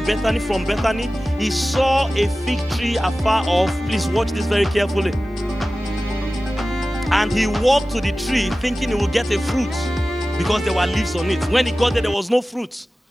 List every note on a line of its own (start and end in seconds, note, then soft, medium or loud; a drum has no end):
0.00 1.23 G1 medium
0.00 3.20 F3 medium
0.00 1.26 A#3 medium
0.00 0.32 D#4 loud
0.00 2.03 G4 medium
0.00 5.14 D5 medium
0.05 0.12 D4 medium
0.05 0.10 G5 medium
0.05 shaker medium
0.17 0.25 C4 medium
0.17 0.25 G5 medium
0.17 shaker soft
0.28 0.36 D4 medium
0.28 0.55 D4 loud
0.28 0.34 G4 medium
0.28 kick loud
0.28 shaker soft
0.40 0.48 F4 medium
0.40 0.49 D5 loud
0.53 1.03 C4 loud
0.53 0.61 D4 medium
0.53 0.58 G4 medium
0.53 shaker medium
0.65 0.73 D4 medium
0.65 0.71 G4 loud
0.65 shaker soft
0.77 0.85 A#3 medium
0.77 0.82 G5 loud
0.77 kick loud
0.77 clap medium
0.77 shaker soft
0.90 0.97 C4 medium
0.90 0.98 G5 medium
1.02 1.28 A#3 medium
1.02 1.09 D4 medium
1.02 1.07 G4 medium
1.02 shaker medium
1.14 1.22 C4 medium
1.14 1.22 D5 loud
1.14 shaker soft
1.26 3.17 D2 medium
1.26 1.33 D4 medium
1.26 1.75 D4 medium
1.26 1.31 G4 medium
1.26 kick loud
1.26 shaker soft
1.38 1.45 F4 medium
1.38 1.43 G4 loud
1.49 1.57 F4 medium
1.49 1.55 G5 loud
1.49 shaker medium
1.60 3.90 C4 medium
1.60 1.69 C4 medium
1.60 1.70 G5 medium
1.60 shaker soft
1.74 1.82 D4 medium
1.74 1.79 G4 medium
1.74 kick loud
1.74 clap medium
1.74 shaker soft
1.82 1.93 C4 medium
1.82 3.97 A4 medium
1.82 1.94 D5 loud
1.98 2.06 D4 medium
1.98 2.03 G4 medium
1.98 shaker medium
2.09 2.17 C4 medium
2.09 2.15 G4 loud
2.09 shaker soft
2.22 2.30 D4 loud
2.22 2.27 G5 loud
2.22 kick loud
2.22 shaker soft
2.34 2.42 F4 medium
2.34 2.43 G5 medium
2.46 2.54 D4 medium
2.46 2.52 G4 medium
2.46 shaker medium
2.58 2.66 D4 medium
2.58 2.67 D5 loud
2.58 shaker soft
2.71 2.79 A#3 medium
2.71 2.76 G4 medium
2.71 kick medium
2.71 clap medium
2.71 shaker soft
2.83 2.91 C4 medium
2.83 2.88 G4 loud
2.95 3.03 D4 medium
2.95 3.00 G5 loud
2.95 shaker medium
3.07 3.15 C4 medium
3.07 3.15 G5 medium
3.07 shaker soft
3.19 5.10 D#2 medium
3.19 5.13 D#3 medium
3.19 3.46 C4 medium
3.19 3.27 D4 medium
3.19 3.24 G4 medium
3.19 kick loud
3.19 shaker soft
3.29 3.39 D#4 medium
3.29 5.13 G4 medium
3.29 3.39 D5 loud
3.42 3.94 D4 loud
3.42 3.51 D#4 medium
3.42 3.48 G4 medium
3.42 shaker medium
3.55 5.91 A#3 medium
3.55 3.63 C4 medium
3.55 3.60 G4 loud
3.55 shaker soft
3.67 3.76 D4 medium
3.67 3.72 G5 loud
3.67 kick loud
3.67 clap medium
3.67 shaker soft
3.79 3.87 A#3 medium
3.79 3.88 G5 medium
3.91 4.19 C4 loud
3.91 4.00 D4 medium
3.91 3.96 G4 medium
3.91 shaker medium
4.03 4.12 C4 medium
4.03 4.12 D5 loud
4.03 shaker soft
4.15 4.91 A#3 loud
4.15 4.24 D4 medium
4.15 4.21 G4 medium
4.15 kick loud
4.15 shaker soft
4.28 4.36 D#4 medium
4.28 4.33 G4 loud
4.40 4.48 D4 medium
4.40 4.45 G5 loud
4.40 shaker medium
4.52 4.60 D4 medium
4.52 4.60 G5 medium
4.52 shaker soft
4.64 4.72 A#3 medium
4.64 4.69 G4 medium
4.64 kick loud
4.64 clap medium
4.64 shaker soft
4.76 4.84 C4 medium
4.76 4.85 D5 loud
4.89 6.57 G#3 loud
4.89 4.96 D4 medium
4.89 4.94 G4 medium
4.89 shaker medium
5.00 5.09 C4 medium
5.00 5.06 G4 loud
5.00 shaker soft
5.13 7.04 G#1 loud
5.13 10.94 F3 medium
5.13 5.20 D#4 medium
5.13 5.18 G5 loud
5.13 kick loud
5.13 shaker soft
5.24 5.33 F4 medium
5.24 5.33 G5 medium
5.34 7.84 C4 medium
5.34 5.45 F4 medium
5.34 5.42 G4 medium
5.34 shaker medium
5.38 7.07 D#5 medium
5.46 5.57 C4 medium
5.46 7.07 G#4 medium
5.46 5.57 D5 loud
5.46 shaker soft
5.61 5.69 D4 medium
5.61 5.66 G4 medium
5.61 kick loud
5.61 clap medium
5.61 shaker soft
5.73 5.81 C4 medium
5.73 5.78 G4 loud
5.85 5.93 D#4 medium
5.85 5.90 G5 medium
5.85 shaker medium
5.97 6.05 C4 medium
5.97 6.06 G5 medium
5.97 shaker soft
6.09 6.17 D4 medium
6.09 6.14 G4 medium
6.09 shaker soft
6.21 6.29 D#4 medium
6.21 6.30 D5 loud
6.33 6.42 C4 medium
6.33 6.39 G4 medium
6.33 shaker medium
6.46 6.53 C4 medium
6.46 6.58 G5 loud
6.46 shaker soft
6.58 6.66 A#3 medium
6.58 6.63 D4 medium
6.58 7.08 F4 loud
6.58 clap medium
6.58 shaker soft
6.70 6.78 C4 medium
6.70 6.78 F4 medium
6.82 6.90 D4 medium
6.82 6.94 C5 loud
6.82 shaker medium
6.94 7.02 C4 medium
6.94 7.02 G5 loud
6.94 shaker soft
7.06 8.98 G1 loud
7.06 7.32 D4 loud
7.06 7.14 D4 medium
7.06 7.12 G4 medium
7.06 kick loud
7.06 shaker soft
7.18 7.26 F4 medium
7.18 7.27 D5 loud
7.30 7.79 C4 loud
7.30 7.38 F4 medium
7.30 7.36 G4 medium
7.30 shaker medium
7.43 9.00 A#3 medium
7.43 7.51 C4 medium
7.43 7.48 G4 loud
7.43 shaker soft
7.55 7.63 D4 medium
7.55 7.60 G5 loud
7.55 kick loud
7.55 clap loud
7.55 shaker soft
7.67 7.75 A#3 medium
7.67 7.75 G4 medium
7.73 12.14 D5 medium
7.79 7.87 D4 medium
7.79 7.84 G4 medium
7.79 9.77 G4 medium
7.79 shaker medium
7.91 7.99 C4 medium
7.91 7.99 D5 loud
7.91 shaker soft
8.03 9.03 A#3 medium
8.03 8.11 D4 medium
8.03 8.08 G4 medium
8.03 kick loud
8.03 shaker soft
8.15 8.23 F4 medium
8.15 8.20 G4 loud
8.27 8.36 D4 medium
8.27 8.32 G5 loud
8.27 shaker medium
8.39 8.48 D4 medium
8.39 8.47 G4 medium
8.39 shaker soft
8.51 8.60 A#3 medium
8.51 8.57 G4 medium
8.51 kick loud
8.51 clap medium
8.51 shaker soft
8.63 8.72 C4 medium
8.63 8.72 D5 loud
8.75 8.84 D4 medium
8.75 8.81 G4 medium
8.75 shaker medium
8.88 8.96 C4 medium
8.88 8.93 G4 loud
8.88 shaker soft
9.00 10.91 D2 medium
9.00 9.24 C4 medium
9.00 9.08 D4 medium
9.00 9.05 G5 loud
9.00 kick loud
9.00 shaker soft
9.12 11.71 C4 medium
9.12 9.20 F4 medium
9.12 9.20 G4 medium
9.24 9.75 D4 loud
9.24 9.32 F4 medium
9.24 9.29 G4 medium
9.24 shaker medium
9.36 9.44 C4 medium
9.36 9.45 D5 loud
9.36 shaker soft
9.43 11.62 A4 medium
9.48 9.56 D4 medium
9.48 9.53 G4 medium
9.48 kick loud
9.48 clap medium
9.48 shaker soft
9.60 9.69 C4 medium
9.60 9.65 G4 loud
9.72 9.81 D4 medium
9.72 10.47 F4 loud
9.72 9.77 G5 loud
9.72 shaker medium
9.85 9.93 C4 medium
9.85 9.93 G4 medium
9.85 shaker soft
9.97 10.05 D4 medium
9.97 10.02 G4 medium
9.97 kick loud
9.97 shaker soft
10.09 10.17 F4 medium
10.09 10.17 D5 loud
10.21 10.29 D4 medium
10.21 10.26 G4 medium
10.21 shaker medium
10.33 10.41 D4 medium
10.33 10.38 G4 loud
10.33 shaker soft
10.45 10.53 A#3 medium
10.45 10.95 A4 loud
10.45 10.50 G5 loud
10.45 kick loud
10.45 clap medium
10.45 shaker soft
10.58 10.65 C4 medium
10.58 10.66 G4 medium
10.69 10.78 D4 medium
10.69 10.74 G4 medium
10.69 shaker medium
10.82 10.90 C4 medium
10.82 10.90 D5 loud
10.82 shaker soft
10.93 12.14 D#2 medium
10.93 12.14 D#3 medium
10.93 11.02 D4 medium
10.93 11.17 F4 loud
10.93 10.99 G4 medium
10.93 kick loud
10.93 shaker soft
11.06 11.14 D#4 medium
11.06 11.11 G4 loud
11.18 12.14 A#3 medium
11.18 11.25 D#4 medium
11.18 11.63 D#4 loud
11.18 11.23 G5 loud
11.18 shaker medium
11.30 11.38 C4 medium
11.30 11.38 G4 medium
11.30 shaker soft
11.42 11.50 D4 medium
11.42 11.47 G4 medium
11.42 kick loud
11.42 clap medium
11.42 shaker soft
11.54 11.62 A#3 medium
11.54 11.63 D5 loud
11.66 11.74 D4 medium
11.66 11.71 G4 medium
11.66 12.14 G4 medium
11.66 shaker medium
11.78 11.86 C4 medium
11.78 11.84 G4 loud
11.78 shaker soft
11.90 11.98 D4 medium
11.90 12.14 D4 loud
11.90 11.95 G5 loud
11.90 kick loud
11.90 shaker soft
12.03 12.10 D#4 medium
12.03 12.11 G4 medium